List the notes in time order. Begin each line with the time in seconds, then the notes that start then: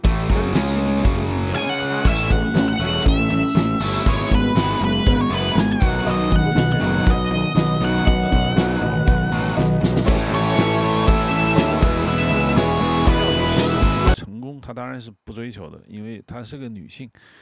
0.04 A1 A2 E3 A3, kick, closed hi-hat
0.30 F#1 F#2 C#3 F#3, kick
0.54 C#2 C#3 G#3 C#4, snare, closed hi-hat
1.03 F#1 F#2 C#3 F#3, kick, closed hi-hat
1.18 snare
1.54 C#3 G#3 C#4 G#5
1.69 F#5
2.04 A1 A3 C#4 E4 E5, kick, crash
2.30 A3 C#4 F#5, kick, closed hi-hat
2.54 A1 A3 C#4, snare, closed hi-hat
2.68 F#5
2.79 E1 A3 C#4 E4, closed hi-hat
3.05 A1 A3 C#4 E5, kick, closed hi-hat
3.30 A3 C#4, closed hi-hat
3.55 A1 A3 C#4, snare, closed hi-hat
3.80 G1 A3 C#4 E4, closed hi-hat
4.06 G#1 G#3 B3 E4 C#5, kick, closed hi-hat
4.31 G#1 G#3 B3 B4, kick, closed hi-hat
4.55 G#1 G#3 B3 E4, snare, closed hi-hat
4.70 snare
4.81 F#1 G#3 B3 B4, closed hi-hat
5.07 G#1 G#3 B3, kick, closed hi-hat
5.21 C#5
5.30 F#1 G#3 B3 E4 B4, closed hi-hat
5.55 G#1 G#3 B3, snare, closed hi-hat
5.60 G#5
5.72 F#5
5.80 B1 B2 D#3 F#3, kick, closed hi-hat
6.05 B1 B2 D#3 F#3 F#4 B4 D#5, closed hi-hat
6.10 D#5
6.30 B2 D#3, kick, closed hi-hat
6.36 F#5
6.55 B1 B2 D#3 F#4 B4 D#5, snare, closed hi-hat
6.72 F#5
6.80 F#1 B2 D#3 F#3 F#4 B4 D#5, closed hi-hat
7.06 B1 B2 D#3 F#4 B4 F#5, kick, closed hi-hat
7.10 D#5
7.31 B2 D#3, closed hi-hat
7.55 B1 B2 D#3 F#4 B4 D#5, snare, closed hi-hat
7.80 B1 B2 D#3 F#3, closed hi-hat
7.84 F#5
8.06 B1 B2 D#3 F#4 B4 D#5, kick, closed hi-hat
8.32 B1 B2 D#3, kick, closed hi-hat
8.56 B1 B2 D#3 F#3 F#4 B4 F#5, snare, closed hi-hat
8.81 A1 B2 D#3 F#4 B4 D#5, closed hi-hat
9.05 B1 B2 D#3 F#4 B4 F#5, kick, closed hi-hat
9.32 A1 B2 D#3 F#3, closed hi-hat
9.56 B1 B2 D#3 F#4 B4 D#5, snare
9.81 B1 B2 D#3, snare
9.96 snare
10.04 A1 A2 E3 A3 C#4 E4 A4 C#5, kick, crash
10.21 closed hi-hat
10.32 A1 A3 C#4 E4 A4 C#5, closed hi-hat
10.46 closed hi-hat
10.56 A1 E3 A3 C#4 E4 A4 E5, snare, closed hi-hat
10.71 closed hi-hat
10.81 A2 E3 A3 C#4 E4, snare, closed hi-hat
10.96 closed hi-hat
11.05 A1 A2 E3 A3 C#4 E4 A4 C#5 E5, kick, closed hi-hat
11.21 closed hi-hat
11.31 A1 A2 E3 A3 C#4 E4, closed hi-hat
11.55 D#2 E3 A3 C#4 E4 A4 C#5, snare, closed hi-hat
11.80 E1 E2 B2 E3 G#3 B3 E4 G#4 B4, kick, closed hi-hat
11.96 closed hi-hat
12.05 E1 E2 B2 E3 G#3 B3 E4 B4 E5, closed hi-hat
12.20 closed hi-hat
12.30 C#2 E3 G#3 B3 E4, closed hi-hat
12.45 closed hi-hat
12.55 E1 E3 G#3 B3 E4 G#4 B4 C#5, snare, closed hi-hat
12.69 closed hi-hat
12.81 E1 E2 B2 E3 G#3 B3 E4, closed hi-hat
12.95 closed hi-hat
13.05 E1 E3 G#3 B3 E4 G#4 B4, kick, closed hi-hat
13.31 E1 E2 B2 E3 G#3 B3 E4, closed hi-hat
13.45 closed hi-hat
13.56 E1 E3 G#3 B3 E4 G#4 B4 E5, snare, closed hi-hat
13.71 snare
13.81 G#1 E3 G#3 B3 E4, kick, closed hi-hat
14.05 F#1 F#2 C#3 F#3 C#4 F#4 A4 C#5 F#5, kick, crash
14.09 A3 F#4